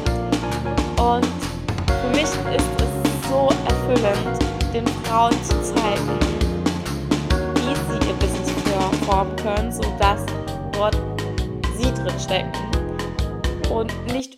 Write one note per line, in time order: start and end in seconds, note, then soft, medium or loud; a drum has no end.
0.00 1.84 F3 medium
0.00 1.86 D4 medium
0.00 0.31 A4 medium
0.05 0.51 A#1 loud
0.05 0.74 A#2 medium
0.05 0.33 F4 medium
0.05 0.33 A#4 medium
0.05 0.34 D5 medium
0.05 0.34 F5 medium
0.05 kick loud
0.05 ride medium
0.05 tambourine medium
0.32 snare loud
0.32 ride medium
0.32 tambourine soft
0.42 0.57 F4 medium
0.42 0.57 A#4 medium
0.42 0.58 D5 medium
0.42 0.58 G#5 medium
0.51 0.74 D2 medium
0.51 clap medium
0.51 ride medium
0.51 tambourine medium
0.64 1.29 F4 medium
0.64 1.29 A#4 medium
0.64 0.72 C#5 medium
0.64 1.30 G#5 medium
0.71 1.32 D5 medium
0.78 0.94 D#2 medium
0.78 kick medium
0.78 snare loud
0.78 ride medium
0.78 tambourine medium
0.97 1.36 F2 medium
0.97 kick loud
0.97 ride medium
0.97 tambourine medium
1.23 snare loud
1.23 clap medium
1.23 ride soft
1.23 tambourine medium
1.42 1.65 E1 medium
1.42 snare medium
1.42 clap medium
1.42 tambourine loud
1.68 1.85 F1 medium
1.68 mid tom medium
1.68 tambourine soft
1.78 floor tom medium
1.88 2.27 F#1 loud
1.88 3.68 C#3 medium
1.88 5.48 F#3 medium
1.88 3.68 C#4 medium
1.88 2.15 F#4 medium
1.88 5.47 F#4 medium
1.88 2.15 A#4 medium
1.88 2.16 C#5 medium
1.88 2.16 F5 medium
1.88 kick loud
1.88 crash medium
1.88 tambourine medium
2.14 snare loud
2.14 ride medium
2.14 tambourine soft
2.23 2.38 F#4 medium
2.23 2.38 A#4 medium
2.23 2.39 C#5 medium
2.23 2.39 F#5 medium
2.33 2.55 G#1 medium
2.33 clap medium
2.33 ride medium
2.33 tambourine medium
2.45 3.10 F#4 medium
2.45 3.10 A#4 medium
2.45 3.11 C#5 medium
2.45 3.11 F5 loud
2.59 2.76 A#1 medium
2.59 kick medium
2.59 snare loud
2.59 ride medium
2.59 tambourine medium
2.78 3.17 C#2 loud
2.78 kick loud
2.78 ride medium
2.78 tambourine medium
3.05 snare loud
3.05 ride soft
3.05 tambourine medium
3.23 3.46 A1 medium
3.23 3.49 F5 medium
3.23 3.49 A#5 medium
3.23 clap medium
3.23 ride medium
3.23 tambourine medium
3.49 3.67 A#1 medium
3.49 3.94 C#5 medium
3.49 3.93 F#5 medium
3.49 snare loud
3.49 ride medium
3.49 tambourine soft
3.67 4.08 B1 loud
3.67 4.36 B2 medium
3.67 5.49 D#3 medium
3.67 5.49 B3 medium
3.67 3.96 F#4 medium
3.67 3.96 A#4 medium
3.67 3.96 B4 medium
3.67 3.96 D#5 medium
3.67 kick loud
3.67 ride medium
3.67 tambourine medium
3.96 snare loud
3.96 ride medium
3.96 tambourine soft
4.04 4.19 F#4 medium
4.04 4.20 A#4 medium
4.04 4.20 B4 medium
4.04 4.20 D#5 medium
4.14 4.36 A#1 loud
4.14 clap medium
4.14 ride medium
4.14 tambourine medium
4.26 4.91 F#4 medium
4.26 4.91 A#4 medium
4.26 4.91 B4 medium
4.26 4.92 F5 loud
4.41 4.57 G#1 medium
4.41 kick medium
4.41 snare loud
4.41 ride medium
4.41 tambourine soft
4.60 4.99 F#1 loud
4.60 kick loud
4.60 ride medium
4.60 tambourine medium
4.86 snare loud
4.86 ride soft
4.86 tambourine medium
5.05 5.27 A#1 medium
5.05 clap medium
5.05 ride medium
5.05 tambourine medium
5.31 5.48 B1 medium
5.31 snare loud
5.31 ride medium
5.31 tambourine soft
5.49 5.89 A#1 loud
5.49 6.17 A#2 medium
5.49 7.29 D3 medium
5.49 7.29 F3 medium
5.49 7.29 G#3 medium
5.49 5.77 F4 medium
5.49 7.29 F4 medium
5.49 5.77 G#4 medium
5.49 5.77 A#4 medium
5.49 5.78 D5 medium
5.49 kick loud
5.49 ride medium
5.49 tambourine medium
5.76 snare loud
5.76 ride medium
5.76 tambourine medium
5.84 6.00 F4 medium
5.84 6.00 G#4 medium
5.84 6.01 A#4 medium
5.84 6.01 D5 medium
5.96 6.18 D2 medium
5.96 clap medium
5.96 ride medium
5.96 tambourine medium
6.07 6.72 F4 medium
6.07 6.72 G#4 medium
6.07 6.72 A#4 medium
6.07 6.73 D5 medium
6.21 6.38 D#2 medium
6.21 kick medium
6.21 snare loud
6.21 ride medium
6.21 tambourine medium
6.41 6.79 F2 loud
6.41 kick loud
6.41 ride medium
6.41 tambourine medium
6.66 snare loud
6.66 ride medium
6.66 tambourine medium
6.86 7.08 C#2 medium
6.86 clap medium
6.86 ride medium
6.86 tambourine medium
7.11 7.28 D2 medium
7.11 snare loud
7.11 ride medium
7.11 tambourine soft
7.29 7.69 D#2 loud
7.29 7.98 D#3 medium
7.29 9.10 C#4 medium
7.29 7.57 D#4 medium
7.29 7.58 F#4 medium
7.29 9.10 F#4 medium
7.29 7.58 A#4 medium
7.29 7.58 C#5 loud
7.29 kick loud
7.29 ride medium
7.29 tambourine medium
7.34 9.10 D#3 medium
7.34 9.10 F#3 medium
7.56 snare loud
7.56 ride medium
7.56 tambourine soft
7.65 7.81 D#4 medium
7.65 7.81 F#4 medium
7.65 7.81 A#4 medium
7.65 7.82 C#5 loud
7.76 7.98 C#2 medium
7.76 clap medium
7.76 ride medium
7.76 tambourine medium
7.88 8.53 D#4 medium
7.88 8.53 F#4 medium
7.88 8.53 A#4 medium
7.88 8.53 C#5 medium
8.01 8.18 B1 medium
8.01 kick medium
8.01 snare loud
8.01 ride medium
8.01 tambourine soft
8.20 8.60 A#1 loud
8.20 kick loud
8.20 snare medium
8.20 tambourine medium
8.34 snare medium
8.47 snare medium
8.47 tambourine medium
8.57 snare medium
8.66 8.88 C#2 medium
8.66 snare medium
8.66 clap medium
8.66 tambourine medium
8.80 snare medium
8.92 9.09 D2 medium
8.92 snare loud
8.92 tambourine soft
9.02 snare medium
9.11 9.50 D#2 medium
9.11 11.80 D#3 medium
9.11 9.79 D#3 medium
9.11 10.01 F#3 medium
9.11 10.91 A#3 medium
9.11 10.91 C#4 medium
9.11 9.77 D#4 medium
9.11 10.01 F#4 medium
9.11 9.78 F#4 medium
9.11 9.38 A#4 medium
9.11 9.38 C#5 medium
9.11 kick medium
9.11 closed hi-hat medium
9.38 9.57 A#4 soft
9.38 9.56 D#5 medium
9.38 cross-stick medium
9.38 closed hi-hat medium
9.57 9.95 A#1 medium
9.57 9.82 C#5 medium
9.57 9.82 F#5 medium
9.57 kick medium
9.57 closed hi-hat medium
9.82 10.27 F5 soft
9.82 10.26 A#5 medium
9.82 kick medium
9.82 cross-stick medium
9.82 closed hi-hat medium
10.02 10.41 G1 medium
10.02 10.69 G2 medium
10.02 10.91 G3 soft
10.02 10.23 D#4 medium
10.02 10.23 G4 medium
10.02 10.92 G4 medium
10.02 10.23 A#4 medium
10.02 10.24 C#5 medium
10.02 kick loud
10.02 closed hi-hat medium
10.27 10.75 D#4 medium
10.27 10.75 G4 medium
10.27 10.48 A#4 medium
10.27 10.33 C#5 medium
10.27 cross-stick medium
10.27 closed hi-hat medium
10.35 10.51 D#5 medium
10.46 10.69 F#1 medium
10.46 10.72 C#5 soft
10.46 10.72 G5 medium
10.46 closed hi-hat medium
10.72 10.89 G1 medium
10.72 11.16 A#4 soft
10.72 11.16 D#5 medium
10.72 cross-stick loud
10.72 closed hi-hat medium
10.92 11.31 G#1 medium
10.92 11.60 G#2 medium
10.92 11.82 F#3 medium
10.92 11.82 G#3 medium
10.92 11.82 B3 medium
10.92 11.58 D#4 medium
10.92 11.59 F#4 medium
10.92 11.82 F#4 medium
10.92 11.59 G#4 medium
10.92 11.59 B4 medium
10.92 kick medium
10.92 closed hi-hat medium
11.19 cross-stick loud
11.19 closed hi-hat medium
11.38 11.60 B1 medium
11.38 kick medium
11.38 closed hi-hat medium
11.64 11.80 A#1 medium
11.64 kick medium
11.64 cross-stick medium
11.64 closed hi-hat medium
11.82 12.22 C2 medium
11.82 12.50 C3 medium
11.82 12.73 E3 medium
11.82 12.73 G3 medium
11.82 12.73 A#3 medium
11.82 12.73 C4 medium
11.82 12.03 E4 medium
11.82 12.04 G4 medium
11.82 12.73 G4 medium
11.82 12.04 A#4 medium
11.82 12.05 C5 medium
11.82 kick medium
11.82 closed hi-hat medium
12.09 12.28 D5 soft
12.09 12.27 E5 medium
12.09 12.27 G5 medium
12.09 cross-stick medium
12.09 closed hi-hat medium
12.28 12.50 A1 medium
12.28 12.53 E5 medium
12.28 12.53 G5 medium
12.28 12.53 A#5 medium
12.28 closed hi-hat medium
12.54 12.71 A#1 medium
12.54 12.98 G5 soft
12.54 12.72 A#5 medium
12.54 12.97 C6 medium
12.54 cross-stick loud
12.54 closed hi-hat medium
12.72 13.12 F1 medium
12.72 14.20 F3 medium
12.72 13.63 G#3 medium
12.72 13.63 B3 medium
12.72 13.39 D#4 medium
12.72 13.63 D#4 medium
12.72 13.18 F4 medium
12.72 13.18 G#4 medium
12.72 13.63 G#4 medium
12.72 13.19 B4 medium
12.72 kick medium
12.72 closed hi-hat medium
12.99 cross-stick medium
12.99 closed hi-hat medium
13.19 13.41 G#1 medium
13.19 13.44 A#4 soft
13.19 13.44 D#5 medium
13.19 kick medium
13.19 closed hi-hat medium
13.44 13.61 F#1 medium
13.44 13.88 F4 soft
13.44 13.87 B4 medium
13.44 kick medium
13.44 cross-stick loud
13.44 closed hi-hat medium
13.62 14.10 F1 medium
13.62 14.20 A3 medium
13.62 14.20 D4 medium
13.62 13.84 D#4 medium
13.62 13.84 G4 medium
13.62 14.20 G4 medium
13.62 13.85 A4 medium
13.62 13.85 D5 medium
13.62 kick medium
13.62 closed hi-hat medium
13.66 14.20 D#4 medium
13.89 14.09 A4 soft
13.89 14.08 D#5 medium
13.89 cross-stick medium
13.89 closed hi-hat medium
14.09 14.20 G#1 medium
14.09 14.20 C5 medium
14.09 14.20 F5 medium
14.09 closed hi-hat medium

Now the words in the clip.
Und für mich ist es so erfüllend, den Frauen zu zeigen, wie sie ihr Business formen können, sodass dort sie drin stecken und nicht